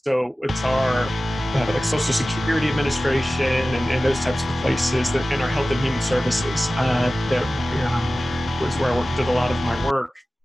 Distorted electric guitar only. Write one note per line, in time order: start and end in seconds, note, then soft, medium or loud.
0.49 0.79 A2 medium
0.49 0.79 E3 loud
0.49 0.78 A3 loud
0.78 1.07 A2 medium
0.78 1.08 E3 medium
0.78 1.08 A3 medium
1.08 1.39 A2 loud
1.08 1.39 E3 loud
1.08 1.37 A3 loud
1.39 1.66 A2 medium
1.39 1.67 E3 medium
1.39 1.67 A3 medium
1.67 1.97 A2 loud
1.67 1.97 E3 loud
1.67 1.96 A3 loud
1.97 2.25 A2 medium
1.97 2.26 E3 medium
1.97 2.26 A3 medium
2.26 2.55 A2 loud
2.26 2.55 E3 loud
2.26 2.54 A3 loud
2.56 2.84 A2 medium
2.56 2.85 E3 medium
2.56 2.85 A3 medium
2.84 3.15 E2 loud
2.84 3.15 B2 loud
2.84 3.15 E3 loud
3.15 3.43 E2 medium
3.15 3.44 B2 medium
3.15 3.45 E3 medium
3.44 3.74 E2 medium
3.44 3.74 B2 loud
3.44 3.74 E3 loud
3.74 4.02 E2 medium
3.74 4.03 B2 medium
3.74 4.04 E3 medium
4.04 4.33 E2 medium
4.04 4.32 B2 loud
4.04 4.33 E3 loud
4.33 4.61 E2 medium
4.33 4.61 B2 medium
4.33 4.63 E3 medium
4.62 4.93 E2 medium
4.62 4.93 B2 loud
4.62 4.93 E3 loud
4.93 5.22 E2 medium
4.93 5.22 B2 medium
4.93 5.23 E3 medium
5.22 5.52 A2 medium
5.22 5.52 E3 loud
5.22 5.51 A3 loud
5.51 5.81 A2 medium
5.51 5.83 E3 medium
5.51 5.82 A3 medium
5.82 6.10 A2 loud
5.82 6.11 E3 loud
5.82 6.09 A3 loud
6.11 6.41 A2 medium
6.11 6.42 E3 medium
6.11 6.41 A3 medium
6.42 6.71 A2 loud
6.42 6.72 E3 medium
6.42 6.70 A3 loud
6.71 6.98 A2 medium
6.71 7.00 E3 medium
6.71 6.99 A3 medium
6.99 7.29 A2 medium
6.99 7.29 E3 loud
6.99 7.27 A3 loud
7.28 7.58 A2 medium
7.28 7.59 E3 medium
7.28 7.57 A3 medium
7.58 7.89 E2 medium
7.58 7.88 B2 loud
7.58 7.87 E3 loud
7.88 8.16 E2 medium
7.88 8.17 B2 medium
7.88 8.18 E3 medium
8.17 8.47 E2 medium
8.17 8.46 B2 loud
8.17 8.47 E3 loud
8.47 8.75 E2 medium
8.47 8.75 B2 medium
8.47 8.77 E3 medium
8.76 9.05 E2 medium
8.76 9.05 B2 loud
8.76 9.05 E3 loud
9.06 9.33 E2 medium
9.06 9.33 B2 medium
9.06 9.35 E3 medium
9.34 9.64 E2 loud
9.34 9.63 B2 medium
9.34 9.64 E3 loud
9.64 9.90 E2 medium
9.64 9.90 B2 medium
9.64 9.90 E3 medium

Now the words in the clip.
So it's our uh, like Social Security Administration and, and those types of places, that, and our Health and Human Services uh, that um, was where I did a lot of my work.